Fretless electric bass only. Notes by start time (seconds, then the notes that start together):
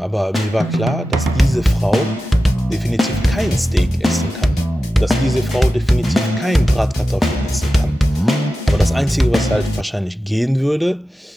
1.40 A1
1.66 A1
1.92 A2
2.32 A1
2.45 B1
2.72 A1
3.12 G1
3.24 E1
3.38 D#1
3.51 E1
3.77 E1
4.04 E2
4.43 D2
4.57 E2
4.83 A1
5.09 B1
5.37 G#1
5.62 A1
5.89 A1
6.15 A2
6.55 A1
6.68 C2
6.96 B1
7.22 D#2
7.35 C2
7.48 C2
7.62 C#2
7.74 D2
8.01 D2
8.28 D3
8.68 D2
8.80 E2
9.07 A1
9.33 B1
9.60 G#1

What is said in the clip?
Aber mir war klar, dass diese Frau definitiv kein Steak essen kann. Dass diese Frau definitiv kein Bratkartoffeln essen kann. Aber das Einzige, was halt wahrscheinlich gehen würde,